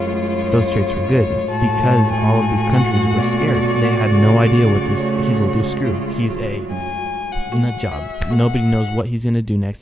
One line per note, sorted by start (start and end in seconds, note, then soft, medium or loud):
0.00 1.47 F#2 medium
0.00 1.47 G#3 soft
0.00 1.47 F4 medium
0.00 1.47 C#5 medium
1.50 3.18 A2 medium
1.50 4.84 A3 medium
1.50 5.81 F#4 medium
1.50 2.10 A5 medium
2.11 2.76 G#5 medium
2.74 3.20 F#5 medium
3.17 4.08 B2 medium
3.17 4.07 D5 medium
4.07 6.51 C#3 soft
4.07 4.99 D5 medium
4.97 5.66 A3 medium
4.97 5.85 C#5 medium
5.64 6.31 G#3 soft
5.85 6.47 F4 soft
6.30 6.72 F#3 soft
6.71 7.36 F#2 soft
6.71 7.33 G#5 medium
7.32 7.94 F#5 medium
7.52 8.12 A3 soft
7.52 8.12 F#4 soft
7.92 8.34 E5 medium
8.31 8.91 A3 soft
8.31 8.91 F#4 soft
8.31 9.01 F#5 medium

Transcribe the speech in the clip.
those traits were good because all of these countries were scared. They had no idea what this. He's a loose screw. He's a nut job. Nobody knows what he's gonna do next.